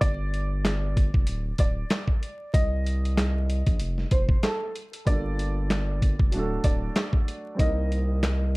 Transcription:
0.01 sub bass G1, upright piano D5, kick, closed hi-hat
0.34 closed hi-hat
0.65 snare, clap, closed hi-hat
0.97 kick, closed hi-hat
1.14 sub bass F1, kick
1.27 sub bass D1, closed hi-hat
1.58 sub bass D1, upright piano D5, kick, closed hi-hat
1.90 snare, clap, closed hi-hat
2.08 kick
2.23 closed hi-hat
2.54 sub bass C2, upright piano D#5, kick, closed hi-hat
2.86 closed hi-hat
3.05 closed hi-hat
3.17 snare, clap, closed hi-hat
3.50 closed hi-hat
3.66 sub bass A#1, kick, closed hi-hat
3.80 sub bass F1, closed hi-hat
3.98 snare
4.11 sub bass F1, upright piano C5, kick, closed hi-hat
4.29 kick
4.43 upright piano A4, snare, clap, closed hi-hat
4.75 closed hi-hat
4.93 closed hi-hat
5.05 sub bass G1, grand piano G3 A#3 D4, upright piano D5, kick, closed hi-hat
5.11 grand piano F4 A4
5.39 closed hi-hat
5.70 snare, clap, closed hi-hat
6.02 kick, closed hi-hat
6.19 sub bass F1, kick
6.31 sub bass D1, grand piano F#3 A3 D4, closed hi-hat
6.37 grand piano F#4 A4
6.64 sub bass D1, upright piano D5, kick, closed hi-hat
6.96 snare, clap, closed hi-hat
7.13 kick
7.28 closed hi-hat
7.55 grand piano G3 A#3 C4
7.59 sub bass C2, grand piano D#4 A#4, upright piano D#5, kick, closed hi-hat
7.92 closed hi-hat
8.23 snare, clap, closed hi-hat

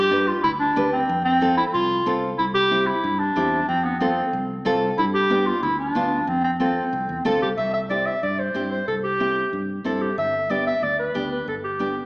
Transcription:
Already playing: fingered electric bass G2, clarinet G4
0.11 nylon-string guitar D4 G4 B4
0.27 clarinet F4
0.43 fingered electric bass D2, clarinet E4
0.59 clarinet D4
0.76 fingered electric bass D2, nylon-string guitar D4 G4 B4
0.92 clarinet C4
1.09 fingered electric bass F2
1.24 clarinet C4
1.41 nylon-string guitar C4 F4 A4
1.57 clarinet E4
1.73 fingered electric bass C2, clarinet F4
2.06 fingered electric bass C2, nylon-string guitar C4 F4 A4
2.38 fingered electric bass C2, clarinet E4
2.54 clarinet G4
2.71 nylon-string guitar C4 E4 G4
2.87 clarinet E4
3.04 fingered electric bass G2
3.19 clarinet D4
3.36 fingered electric bass E2, nylon-string guitar C4 E4 G4
3.68 fingered electric bass F2, clarinet C4
3.84 clarinet B3
4.00 clarinet C4, nylon-string guitar C4 F4 A4
4.33 fingered electric bass C2
4.65 fingered electric bass C2, nylon-string guitar C4 F4 A4
4.98 fingered electric bass G2, clarinet E4
5.14 clarinet G4
5.30 nylon-string guitar B3 D4 G4
5.46 clarinet F4
5.62 fingered electric bass D2, clarinet E4
5.79 clarinet D4
5.95 fingered electric bass D2, nylon-string guitar B3 D4 F4
6.27 fingered electric bass F2, clarinet C4
6.44 clarinet C4
6.60 nylon-string guitar C4 F4 A4, clarinet C4
6.93 fingered electric bass C2
7.09 fingered electric bass E2
7.25 fingered electric bass D2, nylon-string guitar C4 F4 A4, clarinet A4
7.42 fingered electric bass C2, clarinet G4
7.57 fingered electric bass C2, clarinet E5
7.74 clarinet E5
7.90 nylon-string guitar C4 E4 G4, clarinet D5
8.06 clarinet E5
8.23 fingered electric bass G2, clarinet D5
8.39 clarinet C5
8.54 fingered electric bass G2, nylon-string guitar C4 E4 G4
8.71 clarinet C5
8.88 fingered electric bass C2, clarinet A4
9.04 clarinet G4
9.20 nylon-string guitar C4 E4 G4
9.53 fingered electric bass G2
9.84 fingered electric bass G2, nylon-string guitar C4 E4 A4, clarinet A4
10.01 clarinet G4
10.18 fingered electric bass G1, clarinet E5
10.50 nylon-string guitar B3 D4 G4, clarinet D5
10.67 clarinet E5
10.82 fingered electric bass D2, clarinet D5
10.99 clarinet B4
11.14 fingered electric bass D2, nylon-string guitar B3 D4 G4
11.32 clarinet B4
11.48 fingered electric bass G1, clarinet A4
11.64 clarinet G4
11.79 nylon-string guitar B3 D4 G4

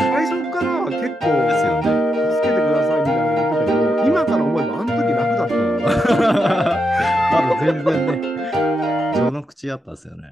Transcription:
Already playing: charango A4, pan flute F5, quena A5
0.00 nylon-string guitar A3 C4 F4, charango C5 F5
0.29 charango A4 C5 F5
0.44 charango C5 F5
0.59 nylon-string guitar A3 C4 F4, charango A4 C5 F5
0.90 charango A4 C5 F5
1.05 charango C5 F5
1.21 nylon-string guitar D#3, charango G4 A#4 D#5 G5 A#5, pan flute A#4, quena F5
1.52 charango A#4 D#5 G5 A#5
1.67 charango A#4 D#5 A#5
1.81 nylon-string guitar A#3 D#4 G4, charango A#4 D#5 G5 A#5, pan flute A#4
1.86 quena D#5
2.13 charango A#4 D#5 G5 A#5, pan flute A#4, quena D#5
2.30 charango A#4 D#5 A#5
2.42 nylon-string guitar A#3 D#4 G4, charango G4 A#4 D#5 G5 A#5
2.75 charango A#4 D#5 G5 A#5
2.90 charango A#4 D#5 A#5
3.05 nylon-string guitar D#3, pan flute A#4, charango A#4 D#5 G5 A#5, quena F5
3.36 charango A#4 D#5 G5 A#5
3.52 pan flute A#4, charango A#4 D#5 A#5, quena D#5
3.66 nylon-string guitar A#3 D#4 G4, charango G4 A#4 D#5 G5 A#5
3.98 charango A#4 D#5 G5 A#5
4.13 charango A#4 D#5 A#5
4.27 nylon-string guitar A#3 D#4 G4, charango A#4 D#5 G5 A#5
4.57 charango A#4 D#5 G5 A#5
4.73 charango A#4 D#5 A#5
4.87 nylon-string guitar A#2, charango A#4 D5 F5, pan flute A#4, quena F5
5.18 charango A#4 D5 F5
5.35 charango D5 F5
5.47 nylon-string guitar A#3 D4 F4, charango A#4 D5 F5, quena D5
5.52 pan flute A#4
5.78 charango A#4 D5 F5, pan flute A#4
5.82 quena D5
5.94 charango D5 F5
6.10 nylon-string guitar A#3 D4 F4, charango A#4 D5 F5, pan flute A#4, quena F5
6.39 charango A#4 D5 F5, pan flute C5, quena F5
6.48 pan flute D#5, quena G5
6.54 pan flute C5, charango D5 F5, quena F5
6.69 nylon-string guitar F2, charango A4 C5 F5, pan flute C5, quena G5
7.00 charango A4 C5 F5, pan flute F5, quena A5
7.16 charango C5 F5
7.31 nylon-string guitar A3 C4 F4, charango A4 C5 F5
7.61 charango A4 C5 F5
7.79 charango C5 F5
7.91 nylon-string guitar A3 C4 F4, charango A4 C5 F5
8.22 charango A4 C5 F5
8.37 charango C5 F5
8.52 nylon-string guitar D#3, charango G4 A#4 D#5 G5 A#5, pan flute A#4, quena F5
8.77 pan flute D#5, quena G5
8.82 charango A#4 D#5 G5 A#5, pan flute D5, quena F5
8.99 charango A#4 D#5 A#5
9.12 nylon-string guitar A#3 D#4 G4, pan flute A#4, charango A#4 D#5 G5 A#5, quena D#5

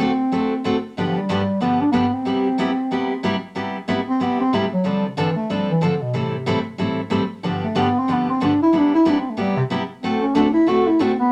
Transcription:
Already playing: bass clarinet C4
0.00 steel-string acoustic guitar D3 A3 C4 F#4 A4
0.32 steel-string acoustic guitar D3 A3 C4 F#4 A4
0.64 steel-string acoustic guitar D3 A3 C4 F#4 A4
0.97 steel-string acoustic guitar G2 D3 F3 B3 D4 G4
1.09 bass clarinet F3
1.18 bass clarinet G3
1.29 steel-string acoustic guitar G2 D3 F3 B3 D4 G4
1.60 steel-string acoustic guitar G2 D3 F3 B3 D4 G4, bass clarinet B3
1.81 bass clarinet D4
1.92 steel-string acoustic guitar G2 D3 F3 B3 D4 G4, bass clarinet B3
2.14 bass clarinet C4
2.25 steel-string acoustic guitar C3 G3 B3 E4 G4
2.58 steel-string acoustic guitar C3 G3 B3 E4 G4
2.91 steel-string acoustic guitar C3 G3 B3 E4 G4
3.23 steel-string acoustic guitar C3 G3 B3 E4 G4
3.55 steel-string acoustic guitar C3 G3 B3 E4 G4
3.88 steel-string acoustic guitar C3 G3 B3 E4 G4
4.09 bass clarinet C4
4.20 steel-string acoustic guitar C3 G3 B3 E4 G4, bass clarinet B3
4.41 bass clarinet C4
4.53 steel-string acoustic guitar C3 G3 B3 E4 G4, bass clarinet A3
4.73 bass clarinet F#3
4.84 steel-string acoustic guitar D3 F3 C4 D4 A4, bass clarinet G3
5.07 bass clarinet C3
5.17 steel-string acoustic guitar D3 F3 C4 D4 A4, bass clarinet E3
5.36 bass clarinet A3
5.50 steel-string acoustic guitar D3 F3 C4 D4 A4, bass clarinet G3
5.70 bass clarinet E3
5.81 steel-string acoustic guitar D3 F3 C4 D4 A4, bass clarinet D3
6.01 bass clarinet B2
6.13 steel-string acoustic guitar A2 E3 G3 C4 E4 A4, bass clarinet C3
6.46 steel-string acoustic guitar A2 E3 G3 C4 E4 A4
6.78 steel-string acoustic guitar A2 E3 G3 C4 E4 A4
7.10 steel-string acoustic guitar A2 E3 G3 C4 E4 A4
7.43 steel-string acoustic guitar G2 D3 F3 B3 D4 G4
7.64 bass clarinet A3
7.75 steel-string acoustic guitar G2 D3 F3 B3 D4 G4
7.79 bass clarinet B3
7.99 bass clarinet C4
8.08 steel-string acoustic guitar G2 D3 F3 B3 D4 G4
8.13 bass clarinet B3
8.30 bass clarinet C4
8.40 steel-string acoustic guitar G2 D3 F3 B3 D4 G4
8.45 bass clarinet D4
8.63 bass clarinet E4
8.73 steel-string acoustic guitar C3 G3 B3 E4 G4
8.78 bass clarinet D4
8.95 bass clarinet E4
9.05 steel-string acoustic guitar C3 G3 B3 E4 G4
9.10 bass clarinet D4
9.20 bass clarinet C4
9.30 bass clarinet A3
9.37 steel-string acoustic guitar C3 G3 B3 E4 G4, bass clarinet G3
9.57 bass clarinet C3
9.70 steel-string acoustic guitar C3 G3 B3 E4 G4
10.03 steel-string acoustic guitar D3 A3 C4 F#4 A4, bass clarinet C4
10.22 bass clarinet C#4
10.35 steel-string acoustic guitar D3 A3 C4 F#4 A4, bass clarinet D4
10.54 bass clarinet E4
10.67 steel-string acoustic guitar D3 A3 C4 F#4 A4, bass clarinet F#4
10.87 bass clarinet E4
10.99 steel-string acoustic guitar D3 A3 C4 F#4 A4, bass clarinet C4
11.19 bass clarinet B3

